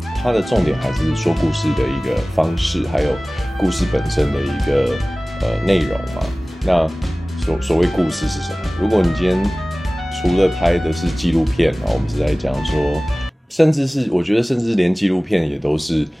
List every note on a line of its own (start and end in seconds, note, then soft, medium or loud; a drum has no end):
0.00 0.14 E2 medium
0.00 0.14 B2 medium
0.00 snare soft
0.00 closed hi-hat medium
0.04 0.21 A5 medium
0.15 0.39 E2 medium
0.15 0.40 G2 medium
0.15 0.39 B2 medium
0.15 kick medium
0.15 snare soft
0.15 closed hi-hat medium
0.19 0.33 G5 medium
0.32 0.47 E5 medium
0.41 0.54 E2 medium
0.41 0.55 B2 medium
0.41 0.59 G5 medium
0.41 muted fingered electric bass stroke soft
0.41 snare soft
0.41 closed hi-hat medium
0.55 0.79 E2 medium
0.55 0.95 B2 medium
0.55 0.80 C#3 medium
0.55 0.73 E5 medium
0.55 kick medium
0.55 snare medium
0.55 closed hi-hat medium
0.72 0.86 D5 medium
0.82 0.94 E2 medium
0.82 0.95 B2 medium
0.82 0.97 B4 medium
0.82 snare soft
0.82 closed hi-hat medium
0.95 1.20 A2 medium
0.95 1.35 A2 medium
0.95 1.20 E3 medium
0.95 1.14 D5 medium
0.95 kick medium
0.95 snare soft
0.95 closed hi-hat medium
1.12 1.27 A4 medium
1.22 1.34 A2 medium
1.22 1.35 E3 medium
1.22 2.42 E4 loud
1.22 snare soft
1.22 closed hi-hat medium
1.36 1.76 G#2 medium
1.36 1.60 A2 medium
1.36 1.60 F#3 medium
1.36 kick medium
1.36 snare loud
1.36 closed hi-hat medium
1.63 1.75 A2 medium
1.63 1.76 E3 medium
1.63 snare soft
1.63 closed hi-hat medium
1.77 2.16 G2 medium
1.77 2.01 A2 medium
1.77 2.01 E3 medium
1.77 kick medium
1.77 snare soft
1.77 closed hi-hat medium
2.03 2.16 A2 medium
2.03 2.16 E3 medium
2.03 snare soft
2.03 closed hi-hat medium
2.17 2.56 F#2 medium
2.17 2.41 A2 medium
2.17 2.42 F#3 medium
2.17 kick medium
2.17 snare loud
2.17 closed hi-hat medium
2.43 2.56 A2 medium
2.43 2.57 E3 medium
2.43 snare soft
2.43 closed hi-hat medium
2.57 2.97 E2 medium
2.57 2.81 A2 medium
2.57 2.82 E3 medium
2.57 kick medium
2.57 snare soft
2.57 closed hi-hat medium
2.84 2.96 A2 medium
2.84 2.97 E3 medium
2.84 snare soft
2.84 closed hi-hat medium
2.97 3.37 D2 medium
2.97 3.21 A2 medium
2.97 3.22 F#3 medium
2.97 kick medium
2.97 snare loud
2.97 closed hi-hat medium
3.01 3.15 G5 medium
3.14 3.26 E5 medium
3.23 3.36 A2 medium
3.23 3.37 E3 medium
3.23 snare soft
3.23 closed hi-hat medium
3.27 3.41 D5 medium
3.37 3.78 C2 medium
3.37 3.62 A2 medium
3.37 3.62 E3 medium
3.37 3.52 G5 medium
3.37 kick medium
3.37 snare soft
3.37 closed hi-hat medium
3.54 3.66 G5 medium
3.64 3.77 A2 medium
3.64 3.77 E3 medium
3.64 3.83 E5 medium
3.64 snare soft
3.64 closed hi-hat medium
3.78 4.18 A1 medium
3.78 4.02 A2 medium
3.78 4.02 F#3 medium
3.78 3.96 D5 medium
3.78 kick medium
3.78 snare loud
3.78 closed hi-hat medium
3.94 4.06 G5 medium
4.04 4.17 A2 medium
4.04 4.18 E3 medium
4.04 4.23 G5 medium
4.04 snare soft
4.04 closed hi-hat medium
4.19 4.58 E1 medium
4.19 4.43 E2 medium
4.19 4.43 B2 medium
4.19 4.36 E5 medium
4.19 kick medium
4.19 snare soft
4.19 closed hi-hat medium
4.35 4.47 D5 medium
4.45 4.58 E2 medium
4.45 4.58 B2 medium
4.45 4.60 G5 medium
4.45 snare soft
4.45 closed hi-hat medium
4.59 4.99 F#1 medium
4.59 4.83 E2 medium
4.59 4.83 C#3 medium
4.59 4.76 G5 medium
4.59 kick medium
4.59 snare loud
4.59 closed hi-hat medium
4.75 4.87 E5 medium
4.86 4.98 E2 medium
4.86 4.99 B2 medium
4.86 5.04 D5 medium
4.86 snare soft
4.86 closed hi-hat medium
5.00 5.39 G1 medium
5.00 5.24 E2 medium
5.00 5.24 B2 loud
5.00 5.14 G5 medium
5.00 kick medium
5.00 snare soft
5.00 closed hi-hat medium
5.16 6.32 E5 loud
5.26 5.39 E2 medium
5.26 5.39 B2 medium
5.26 snare soft
5.26 closed hi-hat medium
5.40 5.80 A1 medium
5.40 5.64 E2 medium
5.40 5.64 C#3 medium
5.40 kick medium
5.40 snare loud
5.40 closed hi-hat medium
5.67 5.79 E2 medium
5.67 5.79 B2 medium
5.67 snare soft
5.67 closed hi-hat medium
5.80 6.20 B1 medium
5.80 6.04 E2 medium
5.80 6.04 B2 medium
5.80 kick medium
5.80 snare soft
5.80 closed hi-hat medium
6.07 6.20 E2 medium
6.07 6.20 B2 medium
6.07 snare soft
6.07 closed hi-hat medium
6.21 6.46 C2 medium
6.21 6.45 E2 medium
6.21 6.46 C#3 medium
6.21 kick medium
6.21 snare loud
6.21 closed hi-hat medium
6.48 6.60 E2 medium
6.48 6.60 B2 medium
6.48 muted fingered electric bass stroke soft
6.48 snare soft
6.48 closed hi-hat medium
6.61 7.01 D2 medium
6.61 6.85 E2 medium
6.61 6.86 B2 medium
6.61 kick medium
6.61 snare soft
6.61 closed hi-hat medium
6.88 7.00 E2 medium
6.88 7.01 B2 medium
6.88 snare soft
6.88 closed hi-hat soft
7.01 7.26 E2 medium
7.01 7.41 E2 medium
7.01 7.26 C#3 medium
7.01 kick medium
7.01 snare loud
7.01 closed hi-hat medium
7.28 7.41 E2 medium
7.28 7.41 B2 medium
7.28 snare soft
7.28 closed hi-hat medium
7.41 7.82 C2 medium
7.41 7.66 C3 medium
7.41 7.66 G3 medium
7.41 kick medium
7.41 snare soft
7.41 closed hi-hat medium
7.68 7.81 C3 medium
7.68 7.81 G3 medium
7.68 snare soft
7.68 closed hi-hat medium
7.82 8.22 G2 medium
7.82 8.07 C3 medium
7.82 8.07 A3 medium
7.82 7.97 G5 medium
7.82 kick medium
7.82 snare medium
7.82 closed hi-hat medium
7.98 8.13 E5 medium
8.09 8.22 C3 medium
8.09 8.22 G3 medium
8.09 8.26 D5 medium
8.09 snare soft
8.09 closed hi-hat medium
8.23 8.62 F#2 medium
8.23 8.47 C3 medium
8.23 8.47 G3 medium
8.23 8.37 G5 medium
8.23 kick medium
8.23 snare soft
8.23 closed hi-hat medium
8.39 8.53 G5 medium
8.49 8.62 C3 medium
8.49 8.63 G3 medium
8.49 8.67 E5 medium
8.49 snare soft
8.49 closed hi-hat medium
8.63 9.03 E2 medium
8.63 8.87 C3 medium
8.63 8.88 A3 medium
8.63 8.81 D5 medium
8.63 kick medium
8.63 snare loud
8.63 closed hi-hat medium
8.79 8.91 G5 medium
8.90 9.03 C3 medium
8.90 9.03 G3 medium
8.90 9.07 G5 medium
8.90 snare soft
8.90 closed hi-hat medium
9.04 9.43 B1 medium
9.04 9.28 B2 medium
9.04 9.28 F#3 medium
9.04 9.21 D#5 medium
9.04 kick medium
9.04 snare soft
9.04 closed hi-hat medium
9.19 9.32 D5 medium
9.31 9.43 B2 medium
9.31 9.44 F#3 medium
9.31 9.45 A5 medium
9.31 snare soft
9.31 closed hi-hat medium
9.44 9.84 D#2 medium
9.44 9.68 B2 medium
9.44 9.69 G#3 medium
9.44 9.61 A5 medium
9.44 kick medium
9.44 snare loud
9.44 closed hi-hat medium
9.60 9.75 D#5 medium
9.71 9.84 B2 medium
9.71 9.84 F#3 medium
9.71 9.88 D5 medium
9.71 snare soft
9.71 closed hi-hat medium
9.85 10.24 D2 medium
9.85 10.09 B2 medium
9.85 10.09 F#3 medium
9.85 10.01 A5 medium
9.85 kick medium
9.85 snare soft
9.85 closed hi-hat medium
10.00 11.17 F#5 loud
10.11 10.24 B2 medium
10.11 10.24 F#3 medium
10.11 snare soft
10.11 closed hi-hat medium
10.25 10.65 B1 medium
10.25 10.49 B2 medium
10.25 10.49 G#3 medium
10.25 kick medium
10.25 snare loud
10.25 closed hi-hat medium
10.52 10.64 B2 medium
10.52 10.65 F#3 medium
10.52 snare soft
10.52 closed hi-hat medium
10.65 10.89 E2 medium
10.65 11.05 E2 medium
10.65 10.90 B2 medium
10.65 kick medium
10.65 snare soft
10.65 closed hi-hat medium
10.92 11.05 E2 medium
10.92 11.05 B2 medium
10.92 snare soft
10.92 closed hi-hat medium
11.06 11.45 C2 medium
11.06 11.30 E2 medium
11.06 11.30 C#3 medium
11.06 kick medium
11.06 snare medium
11.06 closed hi-hat medium
11.33 11.45 E2 medium
11.33 11.46 B2 medium
11.33 snare soft
11.33 closed hi-hat medium
11.46 11.86 B1 medium
11.46 11.70 E2 medium
11.46 11.70 B2 medium
11.46 kick medium
11.46 snare soft
11.46 closed hi-hat medium
11.72 11.85 E2 medium
11.72 11.85 B2 medium
11.72 snare soft
11.72 closed hi-hat medium
11.86 12.26 A1 medium
11.86 12.10 E2 medium
11.86 12.11 C#3 medium
11.86 kick medium
11.86 snare loud
11.86 closed hi-hat medium
12.13 12.25 E2 medium
12.13 12.26 B2 medium
12.13 snare soft
12.13 closed hi-hat medium
12.27 12.66 G1 medium
12.27 12.51 E2 medium
12.27 12.51 B2 medium
12.27 kick medium
12.27 snare soft
12.27 closed hi-hat medium
12.53 12.65 E2 medium
12.53 12.66 B2 medium
12.53 13.07 A5 medium
12.53 snare soft
12.53 closed hi-hat medium
12.66 13.07 C2 medium
12.66 12.91 E2 medium
12.66 12.91 C#3 medium
12.66 kick medium
12.66 snare loud
12.66 closed hi-hat medium
12.94 13.07 E2 medium
12.94 13.06 B2 medium
12.94 snare soft
12.94 closed hi-hat medium
13.08 13.29 B1 medium
13.08 13.29 B2 medium
13.08 13.29 F#3 medium
13.08 13.29 D5 medium
13.08 kick medium
13.08 snare soft
13.08 closed hi-hat medium